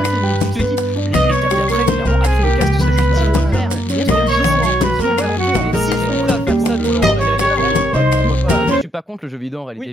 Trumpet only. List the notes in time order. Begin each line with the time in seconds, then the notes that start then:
Already playing: B4
1.14 D#5
1.31 C#5
1.70 C#5
1.87 C5
2.07 A#4
2.26 G#4
2.43 G4
2.81 B4
4.10 D#5
4.29 C#5
4.65 C#5
4.84 B4
5.02 A#4
5.20 G#4
5.38 F#4
5.74 A#4
7.02 D#5
7.20 C#5
7.39 C#5
7.57 C#5
7.94 C5
8.47 A#4
8.72 C5